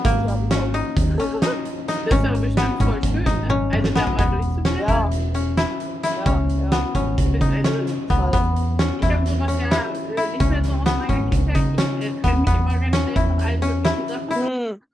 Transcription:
<<
  \new Staff \with { instrumentName = "Koto" } { \time 9/8 \key e \lydian \tempo 4. = 87 ais4 cis'8 dis'4 cis'8 dis'4 dis'8 | cis'4 b8 cis'4 dis'8 cis'4 b8 | b4 cis'8 e'4 cis'8 e'4 e'8 | cis'4 b8 cis'4 dis'8 cis'4 b8 |
b4 cis'8 e'4 cis'8 e'4 e'8 | cis'4 b8 cis'4 dis'8 cis'4 b8 | b4 cis'8 e'4 cis'8 e'4 e'8 | }
  \new Staff \with { instrumentName = "Fretless electric bass" } { \clef bass \time 9/8 \key e \lydian gis,,2 dis,8 r2 | gis,,4. gis,16 r16 gis,,8 gis,,2 | e,,4. e,,2 r4 | cis,4. gis,,8 cis,8 cis4. cis,8 |
e,4. e,2 r4 | cis,4. gis,,8 cis,8 cis4. dis,8 | e,4. e,2 r4 | }
  \new DrumStaff \with { instrumentName = "Drums" } \drummode { \time 9/8 <hh bd>8 hh8 <hh sn>8 hh8 <hh bd>8 hh8 <hh sn>8 hh8 <hh sn>8 | <hh bd>8 hh8 <hh sn>8 <hh bd>8 <hh bd>8 <hh bd sn>8 tommh8 toml16 sn16 sn16 tomfh16 | <hh bd>8 hh8 <hh sn>8 <hh bd>8 hh8 hh8 <hh sn>8 hh8 <hh sn>8 | <hh bd>8 hh8 <hh sn>8 <hh bd>8 <hh bd>8 <hh bd>8 <hh sn>8 <hh sn>8 <hh bd>8 |
<hh bd>8 hh8 <hh sn>8 <hh bd sn>8 <hh sn>8 hh8 <hh sn>8 hh8 hh8 | <hh bd>8 <hh sn>8 <hh sn>8 <hh bd>8 <hh bd>8 <hh bd>8 <hh sn>8 hh8 <hh bd>8 | <hh bd>8 hh8 <hh sn>8 <hh bd>8 hh8 hh8 <hh sn>8 hh8 hh8 | }
>>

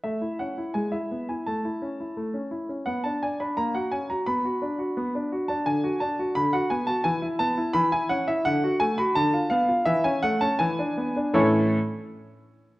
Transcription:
\new Staff \with { instrumentName = "Grand piano" } { \time 2/4 \key a \major \tempo 4 = 85 << { e''8 fis''8 gis''16 e''8 gis''16 | a''4. r8 | fis''16 a''16 gis''16 b''16 ais''16 fis''16 gis''16 ais''16 | b''4.~ b''16 a''16 |
gis''8 a''8 b''16 fis''16 gis''16 a''16 | gis''8 a''8 b''16 gis''16 fis''16 e''16 | fis''8 gis''16 b''16 a''8 f''8 | e''16 gis''16 fis''16 a''16 gis''4 |
<a, e cis' e' a' cis'' cis'''>8 r4. | } \\ { a16 e'16 cis'16 e'16 gis16 e'16 b16 e'16 | a16 e'16 cis'16 e'16 a16 cis'16 e'16 cis'16 | b16 d'16 d''16 d'16 ais16 fis'16 cis'16 fis'16 | b16 fis'16 d'16 fis'16 b16 d'16 fis'16 d'16 |
d16 fis'16 d'16 fis'16 d16 fis'16 b16 fis'16 | e16 e'16 b16 e'16 e16 e'16 cis'16 e'16 | d16 fis'16 a16 fis'16 d16 f'16 b16 f'16 | e16 cis'16 a16 cis'16 e16 d'16 b16 d'16 |
r2 | } >> }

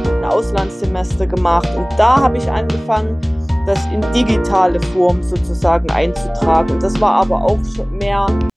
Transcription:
<<
  \new Staff \with { instrumentName = "Grand piano" } { \time 4/4 \key bes \major \tempo 4 = 113 << { r2 r8. <bes' d''>16 <d'' f''>16 <g'' bes''>16 g''16 <d'' f''>16~ | <d'' f''>16 r2 r16 bes''8 g''4 | r2. r16 <bes' d''>16 g''16 <d'' f''>16~ | <d'' f''>16 r2. r8. | } \\ { <bes, bes d' f' bes'>4. r2 r8 | <ees bes ees' g' bes'>4. r2 <bes ees' g' bes'>8 | <bes, bes d' f' a' bes'>4. r2 r8 | <a c' f' aes' a'>4. r2 <a c' f' a'>8 | } >> }
  \new Staff \with { instrumentName = "Analog synth bass" } { \clef bass \time 4/4 \key bes \major bes,,8 r16 bes,,8 r16 bes,,8 bes,,8 bes,,8 bes,,8 d,8 | ees,8 r16 ees,8 r16 ees,8 ees,8 ees,8 ees,8 a,,8 | bes,,8 r16 bes,,8 r16 bes,,8 bes,,8 bes,,8 bes,,8 e,,8 | f,,8 r16 f,,8 r16 f,,8 f,,8 f,,8 f,,8 d,8 | }
  \new DrumStaff \with { instrumentName = "Drums" } \drummode { \time 4/4 <hh bd>8 hh8 <hc hh sn>8 <hh bd>8 <hh bd>8 <hh bd>8 <hc hh sn>8 <hh sn>8 | <hh bd>8 <hh bd>8 <hc hh sn>8 hh8 <hh bd>8 <hh bd>8 <hc hh sn>8 <hh sn>8 | <hh bd>8 hh8 <hc hh sn>8 <hh bd>8 <hh bd>8 <hh bd>8 <hc hh sn>8 <hh sn>8 | <hh bd>16 hh16 <hh bd>8 <hc hh sn>8 hh8 <hh bd>8 hh8 <hh tommh>8 <hh toml>16 tomfh16 | }
>>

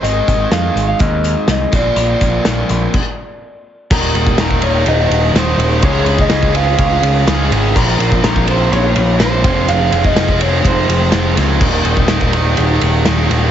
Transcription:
<<
  \new Staff \with { instrumentName = "Clean electric guitar" } { \time 4/4 \key ees \mixolydian \tempo 4 = 124 ees''4 f''8. f''16 ees''4 ees''8 d''8~ | d''2.~ d''8 r8 | bes'4 bes'8 des''8 ees''4 c''4 | des''8. ees''8. f''8 f''4. r8 |
bes'4 bes'8 c''8 des''8 des''8 c''4 | f''8. ees''8. des''8 c''4. r8 | r1 | }
  \new Staff \with { instrumentName = "Overdriven electric guitar" } { \time 4/4 \key ees \mixolydian <aes, ees aes c' ees'>2.~ <aes, ees aes c' ees'>8 <bes, f bes c' f'>8~ | <bes, f bes c' f'>2 r2 | <ees, bes, ees g bes ees'>8 <ees g bes ees'>8 <ees g bes ees'>8 <ees g bes ees'>4. <ees, bes, ees g bes ees'>8 <ees g bes ees'>8 | <des aes des' f' aes'>8 <des' f' aes'>8 <aes des' f' aes'>8 <des' f' aes'>4. <des aes des' f' aes'>8 <des' f' aes'>8 |
<bes, f bes c' f'>8 <bes c' f'>8 <f bes c' f'>8 <bes c' f'>4. <bes, f bes c' f'>8 <f, c f aes c' f'>8 | <f, c f aes c' f'>8 <f aes c' f'>8 <f aes c' f'>8 <f aes c' f'>4. <f, c f aes c' f'>8 <f aes c' f'>8 | <ees, bes, ees g bes ees'>8 <ees g bes ees'>8 <ees g bes ees'>8 <ees g bes ees'>4. <ees, bes, ees g bes ees'>8 <ees g bes ees'>8 | }
  \new Staff \with { instrumentName = "Picked electric bass" } { \clef bass \time 4/4 \key ees \mixolydian aes,,8 aes,,8 f,8 aes,,8 ees,4 c,8 bes,,8 | bes,,8 bes,,8 bes,,8 bes,,8 r2 | ees,,8 ees,,8 ees,,4 ees,,8 ees,,8 ees,,8 ees,,8 | des,8 des,8 des,4 des,8 des,8 des,8 aes,,8 |
bes,,8 bes,,8 bes,,4 bes,,8 bes,,8 bes,,8 f,,8 | f,,8 f,,8 f,,4 f,,8 f,,8 f,,8 des,8 | ees,,8 ees,,8 ees,,4 ees,,8 ees,,8 ees,,8 ees,,8 | }
  \new DrumStaff \with { instrumentName = "Drums" } \drummode { \time 4/4 hh8 <hh bd>8 <hh sn>8 hh8 <hh bd>8 hh8 <hh sn>8 <hh bd>8 | hh8 <hh bd>8 <hh sn>8 hh8 <cymc bd>4 r4 | <cymc bd>8 cymr16 bd16 <cymr sn>16 bd16 cymr8 cymr8 cymr8 <cymr sn>8 cymr8 | <bd cymr>8 cymr16 bd16 <cymr sn>16 bd16 cymr8 <bd cymr>8 cymr8 <cymr sn>8 <cymr sn>8 |
<cymc bd>8 cymr16 bd16 <cymr sn>16 bd16 cymr8 cymr8 cymr8 <cymr sn>8 <bd cymr>8 | cymr8 cymr16 bd16 <cymr sn>16 bd16 cymr8 <bd cymr>8 cymr8 <cymr sn>8 <cymr sn>8 | <cymc bd>8 cymr16 bd16 <cymr sn>16 bd16 cymr8 cymr8 cymr8 <cymr sn>8 <cymr sn>8 | }
>>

